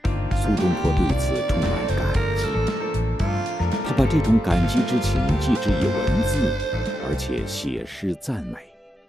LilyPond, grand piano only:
\new Staff \with { instrumentName = "Grand piano" } { \time 4/4 \key f \mixolydian \tempo 4 = 115 <ees bes c' d' f'>8 r16 <ees bes c' d' f'>16 r16 <ees bes c' d' g'>8 r16 <ees bes c' d' f'>8 r16 <ees bes c' d' f'>16 <f a c' ees' ges'>16 <f a c' ees' a'>8 r16 | <f a bes d' a'>8 r16 <f a bes d' a'>16 r16 <f a bes d' a'>8 r16 <f a bes d' a'>8 r16 <f a bes d' bes'>16 r16 <f a bes d' g'>16 <g bes c' f' g' a'>8~ | <g bes c' f' g' a'>8 r16 <g bes c' f' a'>16 r16 <g bes c' f' g'>8 r16 <g bes c' f' a'>8 r16 <g bes c' f' a'>16 r16 <g bes c' f' a'>16 <g d' ees' f' a'>8~ | <g d' ees' f' a'>8 r16 <g d' ees' f' a'>16 r16 <g d' ees' f' a'>8 r16 <g d' ees' f' a'>8 r16 <d' ees' f' a'>16 <fis cis' dis' e' b'>16 <fis cis' dis' e' b'>8 r16 | }